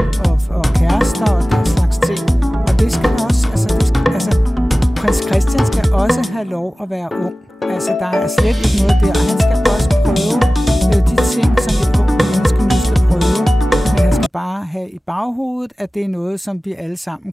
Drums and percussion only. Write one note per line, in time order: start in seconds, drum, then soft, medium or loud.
0.13 closed hi-hat medium
0.13 shaker medium
0.25 kick loud
0.25 closed hi-hat soft
0.25 high conga medium
0.25 shaker medium
0.39 shaker soft
0.64 closed hi-hat medium
0.64 djembe slap medium
0.64 low conga medium
0.64 shaker medium
0.75 kick loud
0.75 closed hi-hat soft
0.75 shaker medium
0.90 djembe slap medium
0.90 high conga medium
0.90 shaker soft
1.01 cross-stick medium
1.01 djembe tone medium
1.15 closed hi-hat medium
1.15 shaker medium
1.26 kick loud
1.26 closed hi-hat soft
1.26 shaker medium
1.41 shaker soft
1.51 djembe slap medium
1.51 low conga medium
1.66 closed hi-hat medium
1.66 high conga medium
1.66 djembe tone medium
1.66 shaker medium
1.77 kick loud
1.77 closed hi-hat soft
1.77 shaker medium
1.92 shaker soft
2.03 cross-stick medium
2.03 high conga loud
2.17 closed hi-hat medium
2.17 shaker medium
2.28 kick loud
2.28 closed hi-hat soft
2.28 high conga medium
2.28 shaker medium
2.43 shaker soft
2.67 kick medium
2.67 closed hi-hat medium
2.67 djembe slap medium
2.67 low conga loud
2.67 shaker medium
2.79 kick loud
2.79 closed hi-hat soft
2.79 shaker medium
2.93 djembe slap medium
2.93 high conga medium
2.93 shaker soft
3.04 cross-stick medium
3.04 djembe tone medium
3.18 closed hi-hat medium
3.18 shaker medium
3.30 kick loud
3.30 closed hi-hat soft
3.30 djembe tone medium
3.30 shaker medium
3.44 djembe slap medium
3.44 shaker soft
3.55 high conga medium
3.69 closed hi-hat medium
3.69 shaker medium
3.80 kick loud
3.80 closed hi-hat soft
3.80 shaker medium
3.95 djembe slap medium
3.95 low conga loud
3.95 shaker soft
4.06 cross-stick medium
4.06 high conga loud
4.06 low conga medium
4.20 closed hi-hat medium
4.20 shaker medium
4.31 kick loud
4.31 closed hi-hat soft
4.31 high conga medium
4.31 shaker medium
4.46 shaker soft
4.71 closed hi-hat medium
4.71 djembe slap medium
4.71 low conga loud
4.71 shaker medium
4.82 kick loud
4.82 closed hi-hat soft
4.82 shaker medium
4.96 djembe slap medium
4.96 high conga medium
4.96 shaker soft
5.08 cross-stick medium
5.08 djembe tone medium
5.22 closed hi-hat medium
5.22 shaker medium
5.33 kick loud
5.33 closed hi-hat soft
5.33 shaker medium
5.48 shaker soft
5.58 djembe slap medium
5.58 low conga medium
5.72 closed hi-hat medium
5.72 djembe tone medium
5.72 high conga medium
5.72 shaker medium
5.84 kick loud
5.84 closed hi-hat soft
5.84 shaker medium
5.99 shaker soft
6.09 cross-stick medium
6.09 high conga loud
6.24 closed hi-hat medium
6.24 shaker medium
8.38 kick loud
8.38 cross-stick medium
8.38 closed hi-hat soft
8.38 crash loud
8.38 high conga medium
8.38 shaker medium
8.53 shaker soft
8.64 open hi-hat medium
8.64 low conga loud
8.78 closed hi-hat medium
8.78 shaker medium
8.89 kick loud
8.89 closed hi-hat soft
8.89 shaker medium
9.03 high conga medium
9.03 shaker soft
9.15 open hi-hat medium
9.29 closed hi-hat medium
9.29 shaker medium
9.40 kick loud
9.40 closed hi-hat soft
9.40 shaker medium
9.55 shaker soft
9.65 cross-stick loud
9.65 open hi-hat medium
9.79 closed hi-hat medium
9.79 high conga medium
9.79 low conga loud
9.79 shaker medium
9.91 kick loud
9.91 closed hi-hat soft
9.91 shaker medium
10.05 mid tom medium
10.05 low conga loud
10.05 shaker soft
10.16 open hi-hat loud
10.16 high conga loud
10.30 closed hi-hat medium
10.30 mid tom medium
10.30 shaker medium
10.41 kick loud
10.41 cross-stick medium
10.41 closed hi-hat soft
10.41 high conga medium
10.41 shaker medium
10.56 open hi-hat medium
10.56 shaker soft
10.67 open hi-hat medium
10.67 low conga loud
10.81 closed hi-hat medium
10.81 shaker medium
10.92 kick loud
10.92 closed hi-hat soft
10.92 shaker medium
11.06 high conga medium
11.06 shaker soft
11.18 cross-stick medium
11.18 open hi-hat medium
11.32 closed hi-hat medium
11.32 shaker medium
11.43 kick loud
11.43 closed hi-hat soft
11.43 mid tom medium
11.43 low conga loud
11.43 shaker medium
11.57 cross-stick loud
11.57 shaker soft
11.68 open hi-hat loud
11.68 high conga medium
11.83 kick medium
11.83 closed hi-hat medium
11.83 shaker medium
11.94 kick loud
11.94 closed hi-hat soft
11.94 shaker medium
12.09 shaker soft
12.19 cross-stick loud
12.19 open hi-hat loud
12.19 mid tom medium
12.19 high conga loud
12.19 low conga loud
12.34 closed hi-hat medium
12.34 shaker medium
12.45 kick loud
12.45 cross-stick medium
12.45 closed hi-hat soft
12.45 high conga medium
12.45 shaker medium
12.60 shaker soft
12.70 open hi-hat medium
12.70 low conga loud
12.85 closed hi-hat medium
12.85 shaker medium
12.96 kick loud
12.96 closed hi-hat soft
12.96 shaker medium
13.10 high conga loud
13.10 shaker soft
13.21 open hi-hat medium
13.35 closed hi-hat medium
13.35 shaker medium
13.47 kick loud
13.47 closed hi-hat soft
13.47 shaker medium
13.61 shaker soft
13.72 cross-stick loud
13.72 open hi-hat medium
13.85 closed hi-hat medium
13.85 high conga medium
13.85 low conga medium
13.85 shaker medium
13.97 kick loud
13.97 closed hi-hat soft
13.97 shaker medium
14.11 mid tom loud
14.11 low conga loud
14.11 shaker soft
14.23 open hi-hat medium
14.23 high conga loud